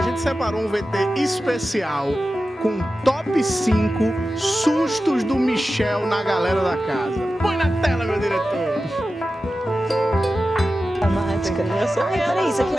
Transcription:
0.00 0.33 E2 medium
0.00 0.83 A2 medium
0.00 1.34 E3 medium
0.00 0.71 E4 medium
0.00 tabla na loud
0.00 tabla ge medium
0.23 tabla ge medium
0.33 2.33 E2 medium
0.46 tabla tin medium
0.46 tabla ge medium
0.70 tabla na medium
0.81 2.83 A2 medium
0.81 tabla ke medium
0.93 1.19 G4 loud
0.93 tabla na medium
1.16 1.41 F#4 medium
1.16 tabla te medium
1.34 1.84 E3 medium
1.40 1.63 E4 medium
1.40 tabla te medium
1.51 tabla te medium
1.63 tabla ke medium
1.74 tabla te medium
1.84 3.33 E3 medium
1.84 tabla na medium
2.10 2.16 A4 medium
2.10 tabla ke medium
2.15 2.36 G4 loud
2.34 5.21 E2 medium
2.34 2.57 F#4 medium
2.34 tabla tin medium
2.57 2.79 E4 medium
2.57 tabla na medium
2.80 3.72 A2 medium
2.80 tabla na medium
2.80 tabla ge medium
3.03 tabla te medium
3.26 3.52 G4 loud
3.26 tabla te medium
3.33 4.21 E3 medium
3.38 tabla te medium
3.50 3.73 F#4 medium
3.50 tabla ke medium
3.61 tabla te medium
3.71 5.70 A2 medium
3.71 4.38 E4 loud
3.71 tabla na loud
3.71 tabla ge loud
3.95 tabla ge medium
4.17 tabla tin medium
4.17 tabla ge medium
4.21 4.72 E3 medium
4.41 4.55 G4 loud
4.41 tabla na medium
4.53 4.66 A4 medium
4.64 4.78 B4 loud
4.64 tabla na medium
4.72 6.20 E3 medium
4.76 4.89 C#5 medium
4.87 4.97 A4 medium
4.87 tabla te medium
4.97 5.13 G4 medium
4.97 5.01 A4 medium
5.10 5.24 F#4 medium
5.10 tabla te medium
5.22 7.18 E2 medium
5.22 5.36 E4 medium
5.22 tabla te medium
5.34 5.48 G4 medium
5.34 tabla ke medium
5.45 5.57 A4 medium
5.45 tabla te medium
5.57 tabla te medium
5.69 7.66 A2 medium
5.69 tabla te medium
5.79 6.04 B4 medium
5.79 tabla ke medium
5.92 tabla te medium
6.02 6.24 A4 medium
6.02 tabla tin medium
6.20 6.67 E3 medium
6.24 6.49 A4 medium
6.24 tabla na medium
6.48 6.71 G4 medium
6.48 tabla na medium
6.48 tabla ge medium
6.67 8.15 E3 medium
6.67 6.95 A4 medium
6.72 tabla te medium
6.93 7.18 G4 medium
6.93 tabla te medium
7.06 tabla te medium
7.16 9.14 E2 medium
7.16 7.39 F#4 medium
7.16 tabla ke medium
7.28 tabla te medium
7.40 8.11 E4 loud
7.40 tabla na loud
7.40 tabla ge loud
7.63 9.63 A2 medium
7.63 tabla ge medium
7.86 tabla tin medium
7.86 tabla ge medium
8.09 8.23 G4 loud
8.09 tabla na medium
8.15 8.65 E3 medium
8.15 tabla ke medium
8.21 8.31 A4 medium
8.31 8.42 C#5 loud
8.31 tabla na medium
8.44 8.57 D5 loud
8.54 8.68 E5 loud
8.54 tabla te medium
8.65 10.10 E3 medium
8.65 8.80 D5 medium
8.76 8.89 E5 loud
8.76 tabla te medium
8.88 9.03 C#5 loud
8.88 tabla te medium
8.99 9.09 A4 medium
8.99 tabla ke medium
9.07 9.14 F#4 medium
9.07 tabla te medium
9.13 11.07 E2 medium
9.13 9.23 E4 medium
9.21 tabla na medium
9.44 9.69 B4 medium
9.44 tabla ke medium
9.63 11.57 A2 medium
9.63 9.89 A4 medium
9.63 tabla tin medium
9.90 10.14 A4 loud
9.90 tabla na medium
10.10 10.60 E3 medium
10.10 10.37 G4 loud
10.10 tabla na medium
10.10 tabla ge medium
10.35 10.60 A4 medium
10.35 tabla ge medium
10.58 12.05 E3 medium
10.58 10.83 G4 medium
10.58 tabla na medium
10.58 tabla ge medium
10.81 11.05 F#4 medium
10.81 tabla ge medium
11.03 11.74 E4 loud
11.03 tabla na loud
11.03 tabla ge loud
11.08 12.75 E2 medium
11.26 tabla ge medium
11.48 tabla tin medium
11.48 tabla ge medium
11.58 12.75 A2 medium
11.70 11.86 E5 loud
11.70 tabla na medium
11.84 11.95 D5 loud
11.93 12.09 C#5 loud
11.93 tabla na medium
12.05 12.55 E3 medium
12.05 12.17 E5 loud
12.16 12.26 D5 medium
12.16 tabla ke medium
12.26 12.31 D5 medium
12.26 tabla te medium
12.30 12.43 C#5 medium
12.38 12.54 A4 loud
12.38 tabla na medium
12.53 12.75 E3 medium
12.53 12.67 G4 loud
12.61 tabla ke medium
12.66 12.75 F#4 medium

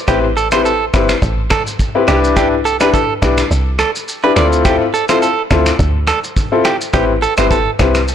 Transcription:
0.08 0.90 A1 loud
0.08 0.24 C4 medium
0.08 0.25 E4 medium
0.08 0.25 G4 medium
0.08 0.19 G4 medium
0.08 0.25 B4 loud
0.08 finger snap medium
0.08 kick loud
0.08 cross-stick medium
0.08 shaker medium
0.37 0.47 A4 medium
0.37 shaker soft
0.52 0.66 C4 medium
0.52 0.66 E4 medium
0.52 0.66 G4 medium
0.52 0.66 B4 medium
0.52 0.61 C5 medium
0.52 finger snap medium
0.52 cross-stick loud
0.52 shaker medium
0.65 0.85 A4 medium
0.65 shaker medium
0.93 1.15 G1 medium
0.93 1.10 C4 medium
0.93 1.10 E4 medium
0.93 1.10 G4 medium
0.93 1.11 B4 medium
0.93 finger snap medium
0.93 kick medium
0.93 cross-stick loud
0.93 shaker medium
1.09 finger snap medium
1.09 cross-stick medium
1.09 shaker medium
1.22 1.55 A1 loud
1.22 kick medium
1.22 shaker medium
1.50 1.62 A4 medium
1.50 finger snap medium
1.50 kick medium
1.50 cross-stick medium
1.50 shaker soft
1.67 shaker medium
1.79 kick medium
1.79 shaker medium
1.95 2.09 C4 medium
1.95 2.06 E4 medium
1.95 2.07 G4 medium
1.95 2.07 B4 medium
2.08 2.93 C2 loud
2.08 2.34 D4 medium
2.08 2.35 E4 medium
2.08 2.19 G4 medium
2.08 2.35 G4 medium
2.08 2.35 B4 loud
2.08 finger snap medium
2.08 cross-stick medium
2.08 shaker medium
2.24 shaker medium
2.36 2.53 D4 medium
2.36 2.53 E4 medium
2.36 2.53 G4 medium
2.36 2.47 G4 loud
2.36 2.53 B4 medium
2.36 finger snap medium
2.36 kick loud
2.36 cross-stick medium
2.36 shaker medium
2.65 2.76 A4 medium
2.65 shaker medium
2.80 2.95 D4 medium
2.80 2.95 E4 medium
2.80 2.95 G4 medium
2.80 2.90 B4 medium
2.80 2.95 B4 medium
2.80 finger snap medium
2.80 cross-stick loud
2.80 shaker medium
2.94 3.13 A4 medium
2.94 kick loud
2.94 shaker medium
3.22 3.44 B1 medium
3.22 3.39 D4 medium
3.22 3.39 E4 medium
3.22 3.39 G4 medium
3.22 3.39 B4 medium
3.22 finger snap medium
3.22 kick medium
3.22 cross-stick medium
3.22 shaker medium
3.38 finger snap medium
3.38 cross-stick medium
3.38 shaker medium
3.51 3.84 C2 loud
3.51 shaker medium
3.79 3.90 A4 medium
3.79 finger snap medium
3.79 cross-stick medium
3.79 shaker soft
3.95 shaker medium
4.08 shaker medium
4.24 4.38 D4 medium
4.24 4.35 E4 medium
4.24 4.38 G4 medium
4.24 4.32 B4 medium
4.24 4.38 B4 medium
4.36 4.79 D2 loud
4.36 4.63 C4 medium
4.36 4.63 E4 medium
4.36 4.63 F4 medium
4.36 4.63 A4 loud
4.36 4.47 D5 medium
4.36 finger snap medium
4.36 cross-stick medium
4.36 shaker medium
4.53 shaker medium
4.65 4.82 C4 medium
4.65 4.82 E4 medium
4.65 4.82 F4 medium
4.65 4.76 G4 medium
4.65 4.82 A4 medium
4.65 finger snap medium
4.65 kick loud
4.65 cross-stick medium
4.65 shaker medium
4.94 5.04 A4 medium
4.94 shaker soft
5.09 5.23 C4 medium
5.09 5.23 E4 medium
5.09 5.23 F4 medium
5.09 5.24 A4 medium
5.09 5.18 C5 medium
5.09 finger snap medium
5.09 cross-stick loud
5.09 shaker medium
5.22 5.42 A4 medium
5.22 shaker medium
5.50 5.72 D2 medium
5.50 5.67 C4 medium
5.50 5.67 E4 medium
5.50 5.68 F4 medium
5.50 5.68 A4 medium
5.50 finger snap medium
5.50 kick medium
5.50 cross-stick loud
5.50 shaker soft
5.66 finger snap medium
5.66 cross-stick medium
5.66 shaker medium
5.79 6.12 D2 loud
5.79 kick medium
5.79 shaker medium
6.07 6.19 A4 medium
6.07 finger snap medium
6.07 cross-stick medium
6.07 shaker soft
6.24 shaker medium
6.37 kick loud
6.37 shaker medium
6.52 6.66 C4 medium
6.52 6.66 E4 medium
6.52 6.66 F4 medium
6.52 6.66 A4 medium
6.65 6.76 G4 medium
6.65 finger snap medium
6.65 cross-stick medium
6.65 shaker medium
6.81 shaker medium
6.93 7.27 A1 loud
6.93 7.10 C4 medium
6.93 7.10 E4 medium
6.93 7.10 G4 medium
6.93 7.04 G4 loud
6.93 7.10 B4 medium
6.93 finger snap medium
6.93 kick loud
6.93 cross-stick medium
6.93 shaker medium
7.22 7.33 A4 medium
7.22 shaker soft
7.37 7.69 G1 medium
7.37 7.52 C4 medium
7.37 7.52 E4 medium
7.37 7.52 G4 medium
7.37 7.52 B4 medium
7.37 7.47 C5 medium
7.37 finger snap medium
7.37 cross-stick loud
7.37 shaker medium
7.51 7.70 A4 medium
7.51 kick loud
7.51 shaker medium
7.79 8.12 C2 loud
7.79 7.96 C4 medium
7.79 7.96 E4 medium
7.79 7.96 G4 medium
7.79 7.96 B4 medium
7.79 finger snap medium
7.79 kick medium
7.79 cross-stick loud
7.79 shaker medium
7.95 finger snap medium
7.95 cross-stick medium
7.95 shaker medium
8.08 shaker medium

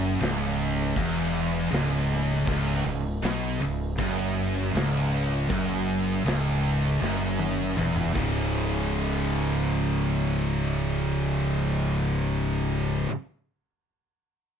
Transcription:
0.00 0.17 F#1 loud
0.00 0.20 F#2 loud
0.21 0.93 C#1 loud
0.21 0.96 C#2 loud
0.21 snare loud
0.21 open hi-hat medium
0.59 open hi-hat medium
0.96 1.68 E1 loud
0.96 1.71 E2 loud
0.96 kick loud
0.96 open hi-hat medium
1.34 open hi-hat medium
1.72 2.44 C#1 loud
1.72 2.45 C#2 loud
1.72 snare loud
1.72 open hi-hat medium
2.11 snare soft
2.11 open hi-hat medium
2.32 snare soft
2.46 2.83 C#1 loud
2.46 2.84 C#2 loud
2.46 kick loud
2.46 open hi-hat loud
2.85 3.20 C#1 medium
2.85 3.15 C#2 medium
2.85 open hi-hat medium
3.22 3.58 B1 loud
3.22 3.59 B2 loud
3.22 snare loud
3.22 open hi-hat medium
3.59 3.96 C#1 medium
3.59 3.90 C#2 medium
3.59 open hi-hat medium
3.98 4.70 F#1 loud
3.98 4.72 F#2 loud
3.98 kick loud
3.98 open hi-hat loud
4.37 open hi-hat medium
4.74 5.46 C#1 loud
4.74 5.48 C#2 loud
4.74 snare loud
4.74 open hi-hat medium
5.13 open hi-hat medium
5.50 6.22 F#1 loud
5.50 6.24 F#2 loud
5.50 kick loud
5.50 open hi-hat medium
5.88 open hi-hat medium
6.25 6.97 C#1 medium
6.25 7.00 C#2 loud
6.25 snare loud
6.25 open hi-hat medium
6.64 open hi-hat medium
7.01 7.74 F#1 loud
7.01 7.76 F#2 loud
7.01 snare medium
7.39 high tom medium
7.77 8.13 E1 loud
7.77 8.13 E2 loud
7.77 mid tom loud
7.96 mid tom medium
8.13 13.05 C#1 loud
8.13 13.08 C#2 loud
8.13 13.09 G#2 loud
8.13 13.10 C#3 loud
8.13 kick loud
8.13 crash medium

